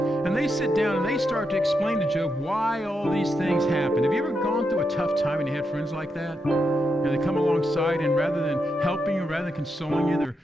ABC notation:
X:1
M:4/4
L:1/16
Q:"Swing 16ths" 1/4=70
K:Ddor
V:1 name="Soft synth lead"
z2 A2 B c d6- d z3 | z2 A2 B c d6 z4 | z2 A2 B c d6- d z3 |]
V:2 name="Synth keys"
[D,DEGc]12- [D,DEGc]2 [D,DEGA]2 | [G,DFAc]12- [G,DFAc]2 [D,DEGc]2- | [D,DEGc]12- [D,DEGc]2 [D,DEGA]2 |]